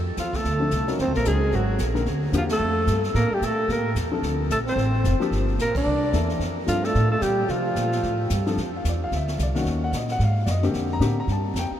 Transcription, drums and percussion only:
0.17 snare soft
0.17 hi-hat pedal soft
0.33 kick soft
0.33 snare soft
0.44 brush sweep soft
0.44 snare soft
0.71 snare soft
0.71 hi-hat pedal soft
0.87 snare soft
0.98 brush sweep soft
0.98 snare soft
1.14 snare soft
1.25 snare soft
1.25 hi-hat pedal medium
1.52 brush sweep soft
1.52 snare soft
1.78 snare medium
1.78 hi-hat pedal medium
1.95 snare soft
2.06 brush sweep soft
2.06 snare soft
2.33 snare soft
2.33 hi-hat pedal medium
2.49 snare medium
2.49 ride medium
2.60 brush sweep medium
2.87 snare medium
2.87 hi-hat pedal medium
3.04 snare soft
3.15 brush sweep medium
3.15 snare soft
3.42 snare medium
3.42 hi-hat pedal soft
3.69 brush sweep soft
3.69 snare soft
3.96 snare soft
3.96 hi-hat pedal medium
4.23 brush sweep soft
4.23 snare soft
4.50 snare medium
4.50 hi-hat pedal soft
4.67 snare soft
4.78 brush sweep soft
4.78 snare soft
5.04 snare medium
5.04 hi-hat pedal soft
5.21 snare soft
5.32 brush sweep soft
5.32 snare soft
5.59 snare medium
5.59 hi-hat pedal soft
5.75 kick medium
5.75 ride medium
5.86 brush sweep soft
6.13 snare medium
6.13 hi-hat pedal soft
6.29 snare soft
6.40 brush sweep soft
6.40 snare soft
6.67 snare medium
6.67 hi-hat pedal medium
6.84 snare soft
6.94 brush sweep soft
6.94 snare soft
7.21 snare medium
7.21 hi-hat pedal soft
7.48 brush sweep medium
7.48 snare soft
7.76 snare medium
7.76 hi-hat pedal soft
7.92 snare soft
8.03 brush sweep soft
8.03 snare soft
8.30 snare soft
8.30 hi-hat pedal medium
8.46 snare soft
8.57 brush sweep soft
8.57 snare soft
8.85 snare medium
8.85 hi-hat pedal medium
9.12 brush sweep soft
9.12 snare soft
9.28 snare soft
9.39 snare medium
9.39 hi-hat pedal medium
9.55 snare soft
9.66 brush sweep soft
9.66 snare soft
9.93 snare medium
9.93 hi-hat pedal soft
10.08 snare soft
10.20 brush sweep soft
10.20 snare soft
10.47 snare medium
10.47 hi-hat pedal soft
10.63 snare soft
10.74 brush sweep soft
10.74 snare soft
11.01 snare medium
11.01 hi-hat pedal soft
11.28 brush sweep soft
11.28 snare soft
11.55 snare medium
11.55 hi-hat pedal medium

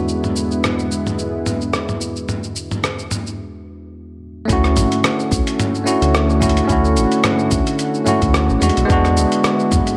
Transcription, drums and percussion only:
0.09 cabasa soft
0.24 mid tom medium
0.24 cabasa soft
0.36 cabasa medium
0.51 cabasa soft
0.64 cross-stick medium
0.64 mid tom medium
0.64 cabasa soft
0.79 cabasa soft
0.92 cabasa medium
1.07 mid tom medium
1.07 cabasa soft
1.19 cabasa soft
1.46 mid tom medium
1.46 cabasa medium
1.61 cabasa soft
1.73 cross-stick medium
1.73 cabasa soft
1.89 mid tom medium
1.89 cabasa soft
2.01 cabasa medium
2.16 cabasa soft
2.29 mid tom medium
2.29 cabasa soft
2.44 cabasa soft
2.56 cabasa medium
2.71 mid tom medium
2.71 cabasa soft
2.84 cross-stick medium
2.84 cabasa soft
2.99 cabasa soft
3.11 mid tom medium
3.11 cabasa medium
3.27 cabasa soft
4.49 kick loud
4.49 closed hi-hat medium
4.49 cabasa soft
4.64 cross-stick soft
4.64 cabasa soft
4.77 closed hi-hat soft
4.77 mid tom medium
4.77 cabasa medium
4.92 closed hi-hat soft
4.92 cabasa soft
5.04 cross-stick loud
5.04 closed hi-hat medium
5.04 cabasa soft
5.20 cabasa soft
5.32 kick loud
5.32 closed hi-hat soft
5.32 cabasa medium
5.47 closed hi-hat soft
5.47 cabasa soft
5.60 closed hi-hat medium
5.60 mid tom medium
5.60 cabasa soft
5.75 cabasa soft
5.87 cabasa medium
6.02 closed hi-hat soft
6.02 cabasa soft
6.15 cross-stick loud
6.15 cabasa soft
6.30 cabasa soft
6.41 kick medium
6.41 closed hi-hat soft
6.41 mid tom medium
6.41 cabasa medium
6.49 closed hi-hat medium
6.57 closed hi-hat soft
6.57 cabasa soft
6.69 kick loud
6.69 closed hi-hat medium
6.69 cabasa soft
6.85 cabasa soft
6.97 closed hi-hat soft
6.97 cabasa medium
7.12 closed hi-hat soft
7.12 cabasa soft
7.24 cross-stick loud
7.24 closed hi-hat medium
7.24 mid tom medium
7.24 cabasa soft
7.39 cabasa soft
7.51 kick loud
7.51 closed hi-hat soft
7.51 cabasa medium
7.67 closed hi-hat soft
7.67 cabasa soft
7.79 closed hi-hat medium
7.79 cabasa soft
7.94 cabasa soft
8.07 mid tom medium
8.07 cabasa medium
8.22 kick loud
8.22 closed hi-hat soft
8.22 cabasa soft
8.34 cross-stick loud
8.34 cabasa soft
8.50 cabasa soft
8.62 closed hi-hat soft
8.62 cabasa medium
8.69 closed hi-hat medium
8.77 closed hi-hat soft
8.77 cabasa soft
8.89 kick loud
8.89 closed hi-hat medium
8.89 mid tom medium
8.89 cabasa soft
9.05 cross-stick soft
9.05 cabasa soft
9.17 closed hi-hat soft
9.17 cabasa medium
9.32 closed hi-hat soft
9.32 cabasa soft
9.44 cross-stick loud
9.44 closed hi-hat medium
9.44 cabasa soft
9.60 cabasa soft
9.72 kick loud
9.72 closed hi-hat soft
9.72 mid tom medium
9.72 cabasa medium
9.87 closed hi-hat soft
9.87 cabasa soft

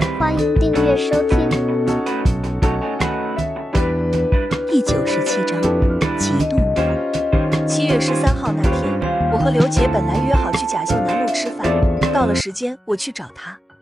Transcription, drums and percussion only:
0.00 cross-stick loud
0.00 closed hi-hat medium
0.00 high conga medium
0.38 closed hi-hat medium
0.38 high conga medium
0.56 kick medium
0.75 closed hi-hat medium
1.13 closed hi-hat medium
1.13 muted conga soft
1.32 kick medium
1.51 cross-stick medium
1.51 closed hi-hat medium
1.51 high conga medium
1.88 closed hi-hat medium
1.88 muted conga soft
2.06 closed hi-hat medium
2.25 kick medium
2.25 closed hi-hat medium
2.25 low conga medium
2.44 cross-stick soft
2.44 closed hi-hat soft
2.62 kick medium
2.62 closed hi-hat medium
3.00 cross-stick loud
3.00 closed hi-hat medium
3.00 high conga medium
3.38 closed hi-hat medium
3.38 high conga medium
3.75 kick medium
3.75 closed hi-hat medium
4.13 closed hi-hat medium
4.13 muted conga soft
4.32 kick medium
4.51 cross-stick medium
4.51 closed hi-hat medium
4.51 high conga medium
4.88 closed hi-hat medium
4.88 muted conga soft
4.88 low conga medium
5.26 closed hi-hat medium
5.63 closed hi-hat medium
5.63 muted conga soft
5.82 kick medium
6.01 cross-stick loud
6.01 closed hi-hat medium
6.01 high conga medium
6.40 closed hi-hat medium
6.40 high conga medium
6.58 kick medium
6.76 closed hi-hat medium
7.13 closed hi-hat medium
7.13 muted conga soft
7.33 kick medium
7.52 cross-stick medium
7.52 closed hi-hat medium
7.52 high conga soft
7.89 closed hi-hat medium
7.89 muted conga soft
8.27 kick medium
8.27 closed hi-hat medium
8.27 low conga medium
8.45 cross-stick soft
8.45 closed hi-hat soft
8.64 kick medium
8.64 closed hi-hat medium
9.02 high conga medium
9.40 high conga medium
9.60 snare medium
9.77 kick medium
9.77 closed hi-hat medium
10.15 closed hi-hat medium
10.15 muted conga soft
10.34 kick medium
10.53 cross-stick medium
10.53 closed hi-hat medium
10.53 high conga medium
10.89 closed hi-hat medium
10.89 muted conga soft
10.89 low conga medium
11.09 closed hi-hat soft
11.28 closed hi-hat medium
11.45 closed hi-hat soft
11.64 closed hi-hat medium
11.64 muted conga soft
11.83 kick medium
12.01 cross-stick loud
12.01 closed hi-hat medium
12.01 high conga medium

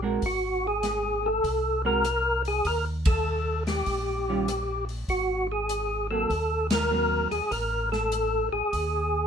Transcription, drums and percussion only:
0.22 kick soft
0.22 open hi-hat soft
0.83 snare soft
0.83 closed hi-hat soft
1.44 kick soft
1.44 open hi-hat soft
2.04 cross-stick medium
2.04 closed hi-hat medium
2.45 open hi-hat soft
2.65 kick soft
2.65 open hi-hat soft
3.05 kick medium
3.05 ride medium
3.67 snare medium
3.67 open hi-hat soft
3.86 kick soft
3.86 open hi-hat soft
4.48 cross-stick medium
4.48 closed hi-hat medium
4.89 open hi-hat soft
5.08 kick soft
5.08 open hi-hat soft
5.69 closed hi-hat medium
6.30 kick soft
6.30 open hi-hat soft
6.70 snare medium
6.70 ride medium
7.32 open hi-hat soft
7.51 kick soft
7.51 open hi-hat soft
7.93 snare soft
8.12 closed hi-hat medium
8.73 kick soft
8.73 open hi-hat soft

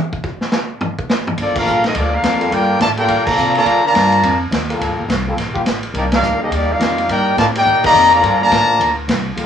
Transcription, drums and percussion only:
0.13 kick medium
0.24 kick medium
0.41 snare medium
0.51 snare loud
0.51 hi-hat pedal medium
0.81 floor tom loud
0.99 kick medium
1.09 snare loud
1.09 hi-hat pedal medium
1.27 floor tom loud
1.38 ride medium
1.56 kick loud
1.56 crash medium
1.66 hi-hat pedal medium
1.84 snare medium
1.84 ride medium
1.95 ride medium
2.23 snare medium
2.23 hi-hat pedal medium
2.23 ride medium
2.41 ride medium
2.52 ride medium
2.81 snare medium
2.81 hi-hat pedal medium
2.81 ride medium
2.97 ride medium
3.08 ride medium
3.27 kick loud
3.27 crash medium
3.37 hi-hat pedal medium
3.55 ride medium
3.66 ride medium
3.95 snare medium
3.95 hi-hat pedal medium
3.95 ride medium
4.12 ride medium
4.23 ride medium
4.52 snare medium
4.52 hi-hat pedal medium
4.52 ride medium
4.70 ride medium
4.81 ride medium
5.10 snare medium
5.10 hi-hat pedal medium
5.10 ride medium
5.38 snare soft
5.38 ride medium
5.56 kick medium
5.66 snare medium
5.66 hi-hat pedal medium
5.66 ride medium
5.83 ride medium
5.94 ride medium
6.12 snare loud
6.12 ride medium
6.23 hi-hat pedal medium
6.52 ride medium
6.80 snare medium
6.80 hi-hat pedal medium
6.80 ride medium
6.98 ride medium
7.09 ride medium
7.38 snare medium
7.38 hi-hat pedal medium
7.38 ride medium
7.55 ride medium
7.84 kick loud
7.84 crash medium
7.95 hi-hat pedal medium
8.12 ride medium
8.23 ride medium
8.52 snare medium
8.52 hi-hat pedal medium
8.52 ride medium
8.81 ride medium
9.09 snare medium
9.09 hi-hat pedal medium
9.09 ride medium
9.37 ride medium

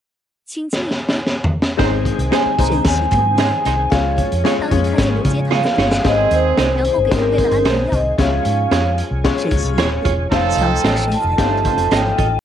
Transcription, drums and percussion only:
0.73 snare medium
0.91 snare medium
1.09 snare medium
1.27 snare medium
1.44 floor tom loud
1.62 snare medium
1.79 kick medium
1.79 snare loud
1.79 crash medium
2.05 kick medium
2.05 closed hi-hat medium
2.19 closed hi-hat soft
2.32 snare loud
2.32 closed hi-hat medium
2.59 kick medium
2.59 closed hi-hat medium
2.71 closed hi-hat soft
2.85 kick loud
2.85 snare loud
2.85 closed hi-hat loud
3.11 kick medium
3.11 closed hi-hat medium
3.38 snare loud
3.38 closed hi-hat medium
3.65 snare soft
3.65 closed hi-hat medium
3.92 kick medium
3.92 snare loud
3.92 closed hi-hat medium
4.18 kick medium
4.18 closed hi-hat medium
4.32 closed hi-hat medium
4.45 snare loud
4.45 closed hi-hat medium
4.71 kick medium
4.71 closed hi-hat medium
4.84 closed hi-hat soft
4.98 kick medium
4.98 snare loud
4.98 closed hi-hat loud
5.25 kick medium
5.25 closed hi-hat medium
5.52 snare medium
5.65 snare medium
5.78 snare medium
5.91 snare medium
6.04 kick medium
6.04 snare medium
6.04 closed hi-hat medium
6.31 closed hi-hat medium
6.58 snare medium
6.58 closed hi-hat medium
6.85 closed hi-hat medium
7.12 kick medium
7.12 snare loud
7.12 closed hi-hat loud
7.38 kick loud
7.38 closed hi-hat medium
7.51 closed hi-hat medium
7.65 snare loud
7.65 closed hi-hat medium
7.92 kick medium
7.92 closed hi-hat medium
8.18 kick loud
8.18 snare medium
8.18 closed hi-hat medium
8.45 closed hi-hat medium
8.71 snare medium
8.71 closed hi-hat medium
8.98 closed hi-hat medium
9.25 kick loud
9.25 snare loud
9.25 closed hi-hat medium
9.38 closed hi-hat soft
9.51 kick loud
9.51 closed hi-hat medium
9.78 snare loud
9.78 closed hi-hat medium
10.05 kick medium
10.05 closed hi-hat medium
10.32 kick medium
10.32 snare medium
10.32 closed hi-hat medium
10.58 closed hi-hat medium
10.85 snare loud
10.85 closed hi-hat medium
11.12 closed hi-hat medium
11.38 kick medium
11.38 snare loud
11.38 closed hi-hat loud
11.65 kick medium
11.65 closed hi-hat medium
11.78 closed hi-hat medium
11.91 snare loud
11.91 closed hi-hat medium
12.18 kick medium
12.18 closed hi-hat medium

